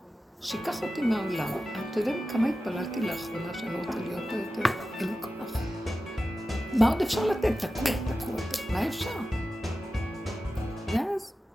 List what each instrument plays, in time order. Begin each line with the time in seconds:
0.50 steel-string acoustic guitar A2 E3 A3 C#4 A4, clean electric guitar A2 E3 C#5, honky-tonk piano C#5 E5 A5
0.69 clean electric guitar A2 E3, steel-string acoustic guitar A3 C#4 A4, honky-tonk piano C#5 E5 F#5
0.81 steel-string acoustic guitar A2 E3 A3 C#4 A4, clean electric guitar A2 F#3 E5, honky-tonk piano C#5 E5 A5
1.01 clean electric guitar A2 F#3 F#5, steel-string acoustic guitar A3 C#4 A4, honky-tonk piano C#5 E5 A5
1.13 clean electric guitar A2 E3 E5, steel-string acoustic guitar E3 A3 C#4 A4, honky-tonk piano C#5 E5 A5
1.32 clean electric guitar A2 E3 C#5, steel-string acoustic guitar A3 C#4 A4, honky-tonk piano C#5 E5 B5
1.45 steel-string acoustic guitar A2 E3 A3 C#4 A4, clean electric guitar A2 F#3, honky-tonk piano C#5 E5 A5
1.64 clean electric guitar A2 F#3 E5, steel-string acoustic guitar A3 C#4 A4, honky-tonk piano C#5 E5 A5
1.76 steel-string acoustic guitar D3 A3 D4 F#4, clean electric guitar D3 A3 D5, honky-tonk piano D5 F#5 A5
1.95 clean electric guitar D3 A3, steel-string acoustic guitar A3 D4 F#4, honky-tonk piano D5 F#5 A5
2.08 steel-string acoustic guitar D3 A3 D4 F#4, clean electric guitar D3 B3 D5, honky-tonk piano D5 F#5 A5
2.27 clean electric guitar D3 B3 C#5, steel-string acoustic guitar A3 D4 F#4, honky-tonk piano D5 F#5 A5
2.39 steel-string acoustic guitar D3 A3 D4 F#4, clean electric guitar D3 A3 D5, honky-tonk piano D5 F#5 B5
2.59 clean electric guitar D3 A3, steel-string acoustic guitar A3 D4 F#4, honky-tonk piano D5 F#5 G#5
2.71 clean electric guitar D3 B3, steel-string acoustic guitar D3 A3 D4 F#4, honky-tonk piano D5 F#5 A5
2.90 clean electric guitar D3 B3, steel-string acoustic guitar A3 D4 F#4, honky-tonk piano D5 F#5 G#5
3.03 steel-string acoustic guitar A2 E3 A3 C#4 E4, clean electric guitar A2 E3 C#5, honky-tonk piano C#5 E5 A5
3.22 clean electric guitar A2 E3, steel-string acoustic guitar A3 C#4 E4, honky-tonk piano C#5 E5 G#5
3.34 steel-string acoustic guitar A2 E3 A3 C#4 E4, clean electric guitar A2 F#3 E5, honky-tonk piano C#5 E5 A5
3.54 clean electric guitar A2 F#3 F#5, steel-string acoustic guitar A3 C#4 E4, honky-tonk piano C#5 E5 B5
3.66 clean electric guitar A2 E3 E5, steel-string acoustic guitar E3 A3 C#4 E4, honky-tonk piano C#5 E5 A5
3.86 clean electric guitar A2 E3 C#5, steel-string acoustic guitar A3 C#4 E4, honky-tonk piano C#5 E5 A5
3.97 clean electric guitar A2 F#3, steel-string acoustic guitar A2 E3 A3 C#4 E4, honky-tonk piano C#5 E5 A5
4.16 clean electric guitar A2 F#3 E5, steel-string acoustic guitar A3 C#4 E4, honky-tonk piano C#5 E5 B5
4.28 clean electric guitar A2 E3 A5, steel-string acoustic guitar A2 E3 A3 C#4 E4, honky-tonk piano C#5 E5 B5
4.47 clean electric guitar A2 E3, steel-string acoustic guitar A3 C#4 E4, honky-tonk piano C#5 E5 A5
4.60 clean electric guitar A2 F#3 F#5, steel-string acoustic guitar A2 E3 A3 C#4 E4, honky-tonk piano C#5 E5 A5
4.79 clean electric guitar A2 F#3 E5, steel-string acoustic guitar A3 C#4 E4, honky-tonk piano C#5 E5 F#5
4.91 clean electric guitar A2 E3 A5, steel-string acoustic guitar E3 A3 C#4 E4, honky-tonk piano C#5 E5 A5
5.10 clean electric guitar A2 E3, steel-string acoustic guitar A3 C#4 E4, honky-tonk piano C#5 E5 A5
5.22 steel-string acoustic guitar A2 E3 A3 C#4 E4, clean electric guitar A2 F#3, honky-tonk piano C#5 E5 G#5
5.41 clean electric guitar A2 F#3, steel-string acoustic guitar A3 C#4 E4, honky-tonk piano C#5 E5 A5
5.54 upright bass A1, steel-string acoustic guitar A2 E3 A3 C#4 E4, clean electric guitar A2 E3, honky-tonk piano C#5 E5 A5, kick, crash
5.73 steel-string acoustic guitar A3 C#4 E4, honky-tonk piano C#5 E5 A5, muted upright bass stroke, closed hi-hat
5.85 upright bass E2, clean electric guitar A2 F#3 C#5, steel-string acoustic guitar E3 A3 C#4, honky-tonk piano C#5 E5 B5, snare, closed hi-hat
6.04 clean electric guitar A2 F#3 C#5, steel-string acoustic guitar A3 C#4 E4, honky-tonk piano C#5 E5 A5, muted upright bass stroke, closed hi-hat
6.17 upright bass E2, steel-string acoustic guitar A2 E3 A3 C#4 E4, clean electric guitar A2 E3 E5, honky-tonk piano C#5 E5 F#5, kick, closed hi-hat
6.36 steel-string acoustic guitar A3 C#4 E4, honky-tonk piano C#5 E5 B5, muted upright bass stroke, snare, closed hi-hat
6.48 upright bass C#2, clean electric guitar A2 F#3 E5, steel-string acoustic guitar E3 A3 C#4 E4, honky-tonk piano C#5 E5 F#5, snare, closed hi-hat
6.67 clean electric guitar A2 F#3, steel-string acoustic guitar A3 C#4 E4, honky-tonk piano C#5 E5 F#5, snare, closed hi-hat
6.80 upright bass D2, steel-string acoustic guitar D3 A3 D4 F#4, clean electric guitar D3 A3 F#5, honky-tonk piano D5 F#5 A5, kick, closed hi-hat
6.99 steel-string acoustic guitar A3 D4 F#4, honky-tonk piano D5 F#5 A5, snare, closed hi-hat
7.11 upright bass A2, steel-string acoustic guitar D3 A3 D4 F#4, clean electric guitar D3 B3, honky-tonk piano D5 F#5 A5, snare, closed hi-hat
7.30 clean electric guitar D3 B3, steel-string acoustic guitar A3 D4 F#4, honky-tonk piano D5 F#5 G#5, muted upright bass stroke, closed hi-hat
7.42 upright bass A2, steel-string acoustic guitar D3 A3 D4 F#4, clean electric guitar D3 A3 D5, honky-tonk piano D5 F#5 B5, kick, closed hi-hat
7.62 steel-string acoustic guitar A3 D4 F#4, honky-tonk piano D5 F#5 A5, muted upright bass stroke, closed hi-hat
7.74 upright bass G#1, steel-string acoustic guitar D3 A3 D4, clean electric guitar D3 B3, honky-tonk piano D5 F#5 A5, snare, closed hi-hat
7.93 clean electric guitar D3 B3, steel-string acoustic guitar A3 D4 F#4, honky-tonk piano D5 F#5 A5, muted upright bass stroke, kick, snare, closed hi-hat
8.05 upright bass A1, steel-string acoustic guitar A2 E3 A3 C#4 E4, clean electric guitar A2 E3, honky-tonk piano C#5 E5 A5, kick, closed hi-hat
8.24 steel-string acoustic guitar A3 C#4 E4, honky-tonk piano C#5 E5 F#5, muted upright bass stroke, snare, closed hi-hat
8.36 upright bass E2, clean electric guitar A2 F#3 C#5, steel-string acoustic guitar E3 A3 C#4 E4, honky-tonk piano C#5 E5 B5, snare, closed hi-hat
8.56 clean electric guitar A2 F#3 C#5, steel-string acoustic guitar A3 C#4 E4, honky-tonk piano C#5 E5 G#5, muted upright bass stroke, closed hi-hat
8.68 upright bass E2, steel-string acoustic guitar A2 E3 A3 C#4 E4, clean electric guitar A2 E3 E5, honky-tonk piano C#5 E5 A5, kick, closed hi-hat
8.87 steel-string acoustic guitar A3 C#4 E4, honky-tonk piano C#5 E5 G#5, muted upright bass stroke, snare, closed hi-hat
8.99 upright bass F#2, clean electric guitar A2 F#3 C#5, steel-string acoustic guitar E3 A3 C#4 E4, honky-tonk piano C#5 E5 A5, snare, closed hi-hat
9.19 clean electric guitar A2 F#3, steel-string acoustic guitar A3 C#4 E4, honky-tonk piano C#5 E5 F#5, muted upright bass stroke, closed hi-hat
9.31 upright bass A1, steel-string acoustic guitar A2 E3 A3 C#4 E4, clean electric guitar A2 E3 E5, honky-tonk piano C#5 E5 A5, kick, closed hi-hat
9.50 steel-string acoustic guitar A3 E4, honky-tonk piano C#5 E5 G#5, muted upright bass stroke, closed hi-hat
9.62 upright bass E2, clean electric guitar A2 F#3, steel-string acoustic guitar E3 A3 C#4 E4, honky-tonk piano C#5 E5 A5, snare, closed hi-hat
9.82 clean electric guitar A2 F#3, steel-string acoustic guitar A3 C#4 E4, honky-tonk piano C#5 E5 A5, muted upright bass stroke, closed hi-hat
9.94 upright bass E2, clean electric guitar A2 E3 C#5, steel-string acoustic guitar A2 E3 A3 C#4 E4, honky-tonk piano C#5 E5 F#5, kick, snare, closed hi-hat
10.12 steel-string acoustic guitar A3 C#4 E4, honky-tonk piano C#5 E5 A5, muted upright bass stroke, closed hi-hat
10.24 upright bass F#2, clean electric guitar A2 F#3, steel-string acoustic guitar E4, honky-tonk piano C#5 E5 A5, snare, closed hi-hat
10.44 clean electric guitar A2 F#3, steel-string acoustic guitar A3 C#4 E4, honky-tonk piano C#5 E5 B5, muted upright bass stroke, kick, closed hi-hat
10.56 upright bass A1, clean electric guitar A2 E3, steel-string acoustic guitar A2 E3 A3 C#4 E4, honky-tonk piano C#5 E5 F#5, kick, closed hi-hat
10.75 steel-string acoustic guitar A3 C#4 E4, honky-tonk piano C#5 E5 G#5, muted upright bass stroke, snare, closed hi-hat
10.87 upright bass E2, clean electric guitar A2 F#3 C#5, steel-string acoustic guitar E3 A3 C#4 E4, honky-tonk piano C#5 E5 A5, snare, closed hi-hat